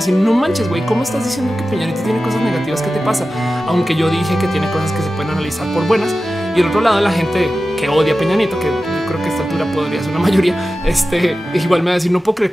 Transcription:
0.09 0.76 D4 medium
0.09 0.16 B4 medium
0.26 0.42 A4 medium
0.43 0.76 G2 medium
0.43 0.58 B4 medium
0.59 0.74 C5 medium
0.74 1.07 B2 medium
0.74 1.39 B3 medium
0.74 1.09 D5 medium
1.07 1.39 A2 medium
1.07 1.25 C5 medium
1.24 1.40 B4 medium
1.39 1.73 G2 medium
1.39 2.05 C4 medium
1.39 1.74 A4 medium
1.72 2.06 A2 medium
1.72 1.87 C5 medium
1.88 2.03 B4 medium
2.04 2.38 B2 medium
2.04 2.67 E4 medium
2.04 2.37 A4 medium
2.36 2.68 C3 medium
2.36 2.67 G4 medium
2.68 3.02 D3 medium
2.68 3.32 D4 medium
2.68 2.76 F#4 medium
2.75 2.84 G4 medium
2.82 3.34 F#4 medium
3.01 3.33 C3 medium
3.33 3.65 B2 medium
3.33 3.96 F#4 medium
3.33 3.67 A4 medium
3.65 3.97 A2 medium
3.65 3.82 B4 medium
3.81 3.96 C5 medium
3.97 4.32 G2 medium
3.97 5.28 G4 medium
3.97 4.13 B4 medium
4.14 4.29 A4 medium
4.29 4.64 F#2 medium
4.29 4.45 B4 medium
4.46 4.61 C5 medium
4.62 5.27 G2 medium
4.62 4.77 D5 medium
4.78 4.95 C5 medium
4.94 5.10 B4 medium
5.10 5.26 A4 medium
5.27 5.43 F#2 medium
5.27 6.56 A4 medium
5.44 5.61 E2 medium
5.60 5.78 F#2 medium
5.60 5.90 D4 medium
5.76 5.93 G2 medium
5.92 6.24 A2 medium
5.92 6.23 F#4 medium
6.24 6.42 G2 medium
6.24 6.58 E4 medium
6.41 6.56 F#2 medium
6.56 6.88 E2 medium
6.56 6.88 D4 medium
6.56 7.87 B4 medium
6.89 7.07 G2 medium
6.89 7.21 E4 medium
7.05 7.23 F#2 medium
7.21 7.55 E2 medium
7.21 7.55 F#4 medium
7.54 7.88 D2 medium
7.54 7.86 G4 medium
7.85 8.51 C#2 medium
7.85 8.21 A4 medium
7.85 8.49 C#5 medium
8.19 8.53 G4 medium
8.50 8.83 E2 medium
8.50 8.83 F#4 medium
8.50 8.85 B4 medium
8.83 8.90 F#2 medium
8.83 9.16 E4 medium
8.83 9.15 A4 medium
9.00 9.18 G2 medium
9.16 9.32 F#2 medium
9.16 9.51 D4 medium
9.16 9.48 B4 medium
9.33 9.48 E2 medium
9.48 9.56 F#2 medium
9.48 9.84 C#4 medium
9.48 10.45 A4 medium
9.65 9.72 G2 medium
9.81 9.99 A2 medium
9.81 10.47 D4 medium
9.98 10.14 G2 medium
10.14 10.30 F#2 medium
10.31 10.47 E2 medium
10.47 10.78 F#2 medium
10.47 10.78 E4 medium
10.47 11.08 A5 medium
10.80 11.12 G2 medium
10.80 11.14 C#4 medium
11.12 11.47 A2 medium
11.12 11.45 E4 medium
11.12 11.76 G5 medium
11.45 11.77 C#3 medium
11.45 11.80 D4 medium
11.77 11.82 B2 medium
11.77 11.82 C#4 medium
11.77 11.82 F#5 medium

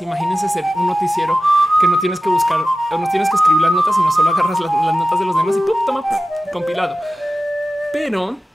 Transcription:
0.06 0.22 F5 medium
0.20 0.35 A#5 medium
0.34 0.60 G#5 medium
0.62 0.74 G5 medium
0.76 0.90 A#5 medium
0.89 1.16 G#5 medium
1.15 1.30 A#5 medium
1.28 1.41 C6 medium
1.42 1.68 D6 medium
1.69 1.99 D#6 medium
2.23 2.52 A#5 medium
2.51 2.64 D6 medium
2.66 2.76 C6 medium
2.77 2.93 A#5 medium
2.92 3.04 G#5 medium
3.03 3.33 G5 medium
3.32 3.72 D#6 loud
3.74 3.90 D6 medium
3.89 4.14 C6 medium
4.15 4.27 D#6 medium
4.31 4.39 D6 medium
4.40 4.46 C6 medium
4.54 4.60 A#5 medium
4.67 4.96 G#5 medium
4.94 5.33 A#5 medium
5.34 5.45 C6 medium
5.46 5.72 G4 medium
5.73 5.87 A#5 medium
5.90 5.96 G#5 medium
6.03 6.20 G5 medium
6.18 6.29 F5 medium
6.29 6.43 D#5 medium
6.46 6.52 D5 medium
6.59 6.76 C5 medium
6.75 7.04 F5 medium
7.03 7.17 D#5 medium
7.18 8.06 D5 medium

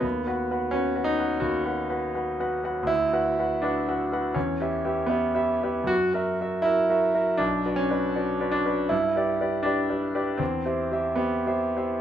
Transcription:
0.00 0.26 D#2 soft
0.00 0.73 B3 medium
0.26 0.48 F#4 soft
0.26 0.49 B4 soft
0.26 0.49 F#5 soft
0.51 0.71 F#4 soft
0.51 0.72 B4 soft
0.51 0.72 F#5 soft
0.71 1.07 C#4 medium
0.71 0.93 F#4 soft
0.71 0.94 B4 soft
0.71 0.95 F#5 soft
0.95 1.16 F#4 soft
0.95 1.17 B4 soft
0.95 1.17 F#5 soft
1.04 1.41 D#4 medium
1.19 1.38 F#4 soft
1.19 1.41 B4 soft
1.19 1.40 F#5 soft
1.40 1.65 D#2 soft
1.40 1.63 F#4 medium
1.65 1.87 F#4 soft
1.65 1.88 B4 soft
1.65 1.88 F#5 soft
1.90 2.12 F#4 soft
1.90 2.13 B4 soft
1.90 2.13 F#5 soft
2.15 2.37 F#4 soft
2.15 2.38 B4 soft
2.15 2.37 F#5 soft
2.40 2.62 F#4 soft
2.40 2.62 B4 soft
2.40 2.62 F#5 soft
2.64 2.86 F#4 soft
2.64 2.86 B4 soft
2.64 2.87 F#5 soft
2.83 3.10 D2 soft
2.87 3.61 E4 medium
3.13 3.35 F#4 soft
3.13 3.35 B4 soft
3.13 3.36 F#5 soft
3.38 3.60 F#4 soft
3.38 3.61 B4 soft
3.38 3.61 F#5 soft
3.62 4.35 D4 medium
3.62 3.85 F#4 soft
3.62 3.85 B4 soft
3.62 3.85 F#5 soft
3.88 4.10 F#4 soft
3.88 4.10 B4 soft
3.88 4.10 F#5 soft
4.12 4.34 F#4 soft
4.12 4.34 B4 soft
4.12 4.34 F#5 soft
4.34 4.59 E2 soft
4.34 5.09 C#4 medium
4.61 4.82 G4 soft
4.61 4.82 B4 soft
4.61 4.83 E5 soft
4.85 5.07 G4 soft
4.85 5.07 B4 soft
4.85 5.07 E5 soft
5.06 5.88 B3 medium
5.06 5.33 G4 soft
5.06 5.33 B4 soft
5.06 5.33 E5 soft
5.35 5.60 G4 soft
5.35 5.60 B4 soft
5.35 5.60 E5 soft
5.63 5.87 G4 soft
5.63 5.87 B4 soft
5.63 5.87 E5 soft
5.84 6.12 F#2 soft
5.84 6.12 F#4 medium
6.14 6.37 F#4 soft
6.14 6.37 A#4 soft
6.14 6.38 E5 soft
6.41 6.63 F#4 soft
6.41 6.63 A#4 soft
6.41 6.63 E5 soft
6.62 7.38 E4 medium
6.62 6.87 F#4 soft
6.62 6.87 A#4 soft
6.62 6.87 E5 soft
6.90 7.12 F#4 soft
6.90 7.12 A#4 soft
6.90 7.12 E5 soft
7.14 7.37 F#4 soft
7.14 7.37 A#4 soft
7.14 7.37 E5 soft
7.37 7.64 B1 medium
7.37 7.77 D4 medium
7.65 7.88 F#4 soft
7.65 7.88 B4 soft
7.65 7.89 D5 soft
7.76 8.52 C#4 medium
7.90 8.13 F#4 soft
7.90 8.13 B4 soft
7.90 8.13 D5 soft
8.15 8.38 F#4 soft
8.15 8.38 B4 soft
8.15 8.38 D5 soft
8.40 8.63 F#4 soft
8.40 8.63 B4 soft
8.40 8.63 D5 soft
8.51 8.90 D4 medium
8.66 8.89 F#4 soft
8.66 8.88 B4 soft
8.66 8.89 D5 soft
8.89 9.15 G2 medium
8.89 9.64 E4 medium
9.16 9.38 G4 soft
9.16 9.38 B4 soft
9.16 9.39 D5 soft
9.41 9.63 G4 soft
9.41 9.63 B4 soft
9.41 9.63 D5 soft
9.63 10.38 D4 medium
9.63 9.87 G4 soft
9.63 9.87 B4 soft
9.63 9.88 D5 soft
9.89 10.12 G4 soft
9.89 10.12 B4 soft
9.89 10.12 D5 soft
10.14 10.37 G4 soft
10.14 10.37 B4 soft
10.14 10.38 D5 soft
10.37 10.64 E2 soft
10.37 11.17 C4 medium
10.65 10.89 G4 soft
10.65 10.89 C5 soft
10.65 10.89 E5 soft
10.91 11.15 G4 soft
10.91 11.16 C5 soft
10.91 11.16 E5 soft
11.16 12.01 B3 medium
11.16 11.43 G4 soft
11.16 11.43 C5 soft
11.16 11.43 E5 soft
11.46 11.73 G4 soft
11.46 11.73 C5 soft
11.46 11.73 E5 soft
11.77 12.01 G4 soft
11.77 12.01 C5 soft
11.77 12.01 E5 soft

